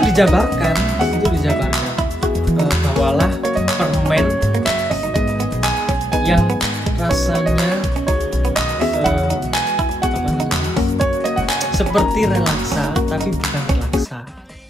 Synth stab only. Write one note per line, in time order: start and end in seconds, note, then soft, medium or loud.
0.28 0.80 C#4 medium
0.28 0.80 D#4 medium
0.28 0.80 F#4 medium
0.28 0.80 B4 medium
1.01 1.79 B3 medium
1.01 1.79 E4 medium
1.01 1.79 F#4 medium
1.01 1.79 G#4 medium
2.23 2.75 B3 medium
2.23 2.75 E4 medium
2.23 2.75 F#4 medium
2.23 2.75 G#4 loud
2.96 3.74 A#3 loud
2.96 3.74 C#4 medium
2.96 3.74 F#4 medium
2.96 3.74 A#4 loud
4.18 4.70 A#3 medium
4.18 4.70 C#4 medium
4.18 4.70 F#4 medium
4.18 4.70 G#4 medium
5.15 5.67 B3 medium
5.15 5.68 D#4 medium
5.15 5.68 G#4 medium
5.15 5.68 B4 medium
6.13 6.65 B3 medium
6.13 6.65 D#4 medium
6.13 6.65 G#4 medium
6.13 6.65 B4 medium
7.10 7.63 C#4 medium
7.10 7.63 D#4 medium
7.10 7.63 F#4 medium
7.10 7.63 B4 medium
8.08 8.60 C#4 medium
8.08 8.60 D#4 medium
8.08 8.60 F#4 medium
8.08 8.60 G#4 medium
8.81 9.59 B3 medium
8.81 9.59 E4 medium
8.81 9.60 F#4 medium
8.81 9.60 G#4 medium
10.03 10.55 B3 medium
10.03 10.55 E4 medium
10.03 10.55 F#4 medium
10.03 10.56 G#4 medium
10.76 11.54 A#3 loud
10.76 11.55 C#4 medium
10.76 11.55 F#4 medium
10.76 11.55 A#4 loud
11.98 12.50 A#3 medium
11.98 12.51 C#4 medium
11.98 12.51 F#4 medium
11.98 12.51 A#4 medium
12.96 13.48 A#3 medium
12.96 13.48 C#4 medium
12.96 13.48 F#4 medium
12.96 13.48 A#4 loud
13.93 14.06 A#3 loud
13.93 14.06 C#4 medium
13.93 14.06 F#4 medium
13.93 14.06 G#4 loud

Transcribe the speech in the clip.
dijabarkan itu dijabarkan Eh, bawalah permen yang rasanya eh, apa namanya seperti relaksa tapi bukan relaksa.